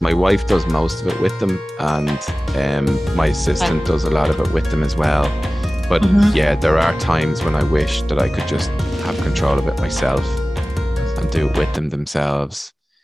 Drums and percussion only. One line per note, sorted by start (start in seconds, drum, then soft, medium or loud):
0.11 closed hi-hat medium
0.30 closed hi-hat medium
0.50 clap loud
0.50 closed hi-hat medium
0.70 closed hi-hat medium
0.90 closed hi-hat medium
1.10 clap medium
1.10 closed hi-hat medium
1.29 closed hi-hat medium
1.49 closed hi-hat medium
1.69 closed hi-hat medium
1.88 closed hi-hat medium
2.08 clap loud
2.08 closed hi-hat medium
2.28 kick medium
2.28 clap loud
2.28 closed hi-hat medium
2.38 closed hi-hat soft
2.48 kick loud
2.48 snare medium
2.87 kick loud
2.87 closed hi-hat medium
2.87 crash loud
3.07 kick medium
3.07 open hi-hat medium
3.17 clap medium
3.27 closed hi-hat medium
3.46 kick medium
3.46 closed hi-hat medium
3.66 clap loud
3.66 closed hi-hat medium
3.85 kick medium
3.85 closed hi-hat medium
4.06 closed hi-hat medium
4.25 kick medium
4.25 clap loud
4.25 closed hi-hat medium
4.32 closed hi-hat medium
4.38 closed hi-hat soft
4.45 kick loud
4.45 closed hi-hat medium
4.65 closed hi-hat medium
4.85 closed hi-hat medium
4.91 closed hi-hat medium
4.98 closed hi-hat soft
5.04 kick loud
5.04 closed hi-hat medium
5.24 clap loud
5.24 closed hi-hat medium
5.43 kick medium
5.43 clap loud
5.43 closed hi-hat medium
5.63 kick medium
5.63 closed hi-hat medium
5.69 closed hi-hat medium
5.74 closed hi-hat medium
5.79 closed hi-hat soft
5.83 closed hi-hat medium
6.03 kick loud
6.03 closed hi-hat medium
6.22 kick loud
6.22 open hi-hat medium
6.33 clap medium
6.43 closed hi-hat medium
6.62 kick loud
6.62 closed hi-hat medium
6.82 clap loud
6.82 closed hi-hat medium
7.01 kick medium
7.01 closed hi-hat medium
7.21 closed hi-hat medium
7.41 kick medium
7.41 clap medium
7.41 closed hi-hat medium
7.48 closed hi-hat medium
7.54 closed hi-hat soft
7.61 kick loud
7.61 closed hi-hat medium
7.80 closed hi-hat medium
7.80 open hi-hat medium
7.87 cross-stick medium
7.87 closed hi-hat medium
7.94 closed hi-hat medium
8.00 closed hi-hat medium
8.20 kick medium
8.20 closed hi-hat medium
8.40 clap loud
8.40 closed hi-hat medium
8.59 kick medium
8.59 clap loud
8.59 closed hi-hat medium
8.79 kick loud
8.79 snare medium
8.79 closed hi-hat medium
8.86 snare medium
8.92 snare medium
8.99 snare medium
8.99 closed hi-hat medium
9.06 snare loud
9.12 snare loud
9.19 kick loud
9.19 crash medium
9.38 kick loud
9.38 open hi-hat medium
9.49 clap medium
9.58 closed hi-hat medium
9.77 kick loud
9.77 closed hi-hat medium
9.98 clap loud
9.98 closed hi-hat medium
10.17 kick medium
10.17 closed hi-hat medium
10.37 closed hi-hat medium
10.57 kick medium
10.57 clap medium
10.57 closed hi-hat medium
10.63 closed hi-hat medium
10.70 closed hi-hat soft
10.77 kick loud
10.77 closed hi-hat medium
10.96 closed hi-hat medium
11.16 closed hi-hat medium
11.23 closed hi-hat medium
11.29 closed hi-hat soft
11.35 kick medium
11.35 closed hi-hat medium
11.55 clap loud
11.55 closed hi-hat medium